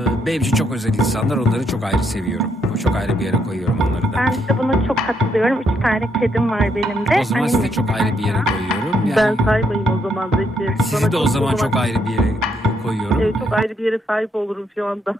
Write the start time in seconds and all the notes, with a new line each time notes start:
0.06 taiko, taiko low-mid, taiko high, high woodblock
0.41 taiko low-mid, taiko high
0.53 taiko low-mid, taiko high, high woodblock
0.65 taiko high
0.88 taiko low-mid, taiko high
0.99 taiko, taiko low-mid, taiko high, high woodblock
1.22 taiko low-mid
1.35 taiko high
1.46 taiko low-mid, taiko high, high woodblock
1.69 taiko low-mid
1.93 taiko, taiko low-mid, taiko mid, taiko high, high woodblock
2.27 taiko high
2.40 taiko high, high woodblock
2.63 taiko low-mid, taiko mid
2.75 taiko high
2.86 taiko, taiko low-mid, taiko mid, taiko high, high woodblock
3.09 taiko low-mid, taiko mid
3.22 taiko high
3.33 taiko low-mid, taiko mid, taiko high, high woodblock
3.67 taiko low-mid, taiko mid, taiko high
3.79 taiko, taiko low-mid, taiko high, high woodblock
3.91 taiko low-mid, taiko high
4.03 taiko low-mid, taiko high, high woodblock
4.15 taiko low-mid, high woodblock
4.26 taiko low-mid, taiko high, high woodblock
4.38 taiko low-mid, taiko high
4.50 taiko low-mid, taiko high, high woodblock
4.61 taiko high, high woodblock
4.73 taiko, taiko low-mid, taiko high, high woodblock
4.87 taiko high
4.96 taiko rim, taiko high, high woodblock
5.08 taiko high, high woodblock
5.20 taiko low-mid, taiko high, high woodblock
5.33 taiko high
5.44 taiko high, high woodblock
5.56 taiko high, high woodblock
5.66 taiko, taiko mid, taiko high, high woodblock
5.80 taiko mid, taiko high
5.91 taiko mid, taiko high, high woodblock
6.02 taiko mid, high woodblock
6.15 taiko mid, taiko high, high woodblock
6.26 taiko mid, taiko high
6.37 taiko mid, taiko high, high woodblock
6.49 taiko high, high woodblock
6.60 taiko, taiko mid, taiko high, high woodblock
6.73 taiko high
6.84 taiko rim, taiko high, high woodblock
6.96 taiko high, high woodblock
7.06 taiko mid, taiko high, high woodblock
7.19 taiko high
7.30 taiko high, high woodblock
7.42 taiko high, high woodblock
7.53 taiko, taiko low-mid, taiko high, high woodblock
7.65 taiko high
7.76 taiko low-mid, taiko high, high woodblock
7.88 taiko low-mid, high woodblock
8.00 taiko low-mid, taiko high, high woodblock
8.12 taiko low-mid, taiko high
8.23 taiko low-mid, high woodblock
8.34 taiko low-mid, taiko high, high woodblock
8.46 taiko rim, taiko, taiko high, high woodblock
8.58 taiko high
8.69 taiko rim, taiko high, high woodblock
8.81 taiko high, high woodblock
8.93 taiko low-mid, taiko high, high woodblock
9.06 taiko high
9.16 taiko high, high woodblock
9.28 taiko high, high woodblock
9.39 taiko, taiko low-mid, taiko mid, taiko high, high woodblock
9.51 taiko low-mid, taiko mid, taiko high
9.63 taiko low-mid, taiko mid, high woodblock
9.75 taiko high, high woodblock
9.86 taiko low-mid, taiko mid, taiko high, high woodblock
9.99 taiko high
10.10 taiko high, high woodblock
10.22 taiko high, high woodblock
10.32 taiko, taiko low-mid, taiko mid, taiko high, high woodblock
10.45 taiko high
10.57 taiko high, high woodblock
10.67 taiko low-mid, taiko mid, taiko high, high woodblock
10.79 taiko low-mid, taiko mid, taiko high, high woodblock
10.93 taiko high
11.03 taiko low-mid, taiko mid, taiko high, high woodblock
11.16 taiko high, high woodblock
11.24 taiko, taiko low-mid, taiko high, high woodblock
11.38 taiko low-mid, taiko high
11.49 taiko low-mid, taiko high, high woodblock
11.61 taiko low-mid, high woodblock
11.73 taiko low-mid, taiko high, high woodblock
11.84 taiko low-mid, taiko high
11.95 taiko low-mid, taiko high, high woodblock
12.07 taiko high, high woodblock
12.18 taiko, taiko low-mid, taiko high, high woodblock
12.31 taiko high
12.42 taiko rim, taiko high, high woodblock
12.53 taiko high
12.65 taiko low-mid, taiko high, high woodblock
12.76 taiko high
12.87 taiko high, high woodblock
12.99 taiko high, high woodblock
13.10 taiko, taiko mid, taiko high, high woodblock
13.23 taiko mid, taiko high
13.35 taiko mid, taiko high, high woodblock
13.46 taiko mid, high woodblock
13.57 taiko mid, taiko high, high woodblock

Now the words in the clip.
benim için çok özel insanlar. Onları çok ayrı seviyorum. Bu çok ayrı bir yere koyuyorum onları da. Ben de buna çok katılıyorum. Üç tane kedim var benim de. O zaman Annemle sizi çok ayrı bir yere koyuyorum. Ben Yani saymayayım o zaman Zeki. sizi Bana de o zaman zaman- çok ayrı bir yere e, koyuyorum. Evet, çok ayrı bir yere sahip olurum şu anda.